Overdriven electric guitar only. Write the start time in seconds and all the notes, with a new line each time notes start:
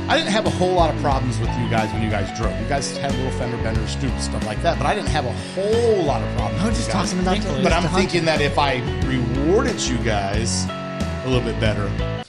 Already playing: F#2 C#3 F#3 C#4
0.12 F#2 C#3 F#3
0.45 F#2 C#3 F#3
0.78 A2 E3 A3
1.10 A2 E3 A3
1.43 A2 E3 A3
1.76 A2 E3 A3
2.09 A2 E3 A3
2.41 F#2 C#3 F#3
2.75 F#2 C#3 F#3
3.08 F#2 C#3 F#3
3.40 F#2 C#3 F#3
3.73 C#3 G#3 C#4
4.06 C#3 G#3 C#4
4.38 C#3 G#3 C#4
4.72 C#3 G#3 C#4
5.06 F#2 C#3 F#3
5.40 F#2 C#3 F#3
5.73 F#2 C#3 F#3
6.06 A2 E3 A3
6.40 A2 E3 A3
6.72 A2 E3 A3
7.04 A2 E3 A3
7.38 A2 E3 A3
7.70 F#2 C#3 F#3
8.02 F#2 C#3 F#3
8.35 F#2 C#3 F#3
8.69 F#2 C#3 F#3
9.03 C#3 G#3 C#4
9.37 C#3 G#3 C#4
9.69 C#3 G#3 C#4
10.02 C#3 G#3 C#4
10.36 F#2 C#3 F#3
10.68 F#2 C#3 F#3
11.01 F#2 C#3 F#3
11.32 A2 E3 A3
11.65 A2 E3 A3
11.98 A2 E3 A3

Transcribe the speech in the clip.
I didn't have a whole lot of problems with you guys when you guys drove. You guys had little fender benders, stupid stuff like that, but I didn't have a whole lot of problems. I was with just you guys. talking about Thankfully. But I'm thinking Hunter. that if I rewarded you guys a little bit better,